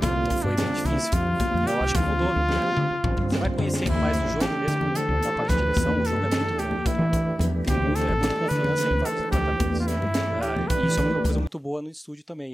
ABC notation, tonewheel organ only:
X:1
M:7/8
L:1/8
Q:1/4=110
K:Dm
V:1 name="Tonewheel organ"
[D,G,CFA]2 [D,G,CFA]2 [D,G,CFG]3 | [D,G,CFA]2 [D,G,CFG]2 [D,G,CFc]3 | [K:Ephr] [E,A,DGc]2 [E,A,DGA]2 [E,A,DGc]3 | [E,A,DGB]2 [E,A,DGA]2 [E,A,DGB]3 |
[E,A,DGc]2 [E,A,DGd]2 [E,A,DGc]3 | [E,A,DGB]2 [E,A,DGA]2 [E,A,DGd]3 |]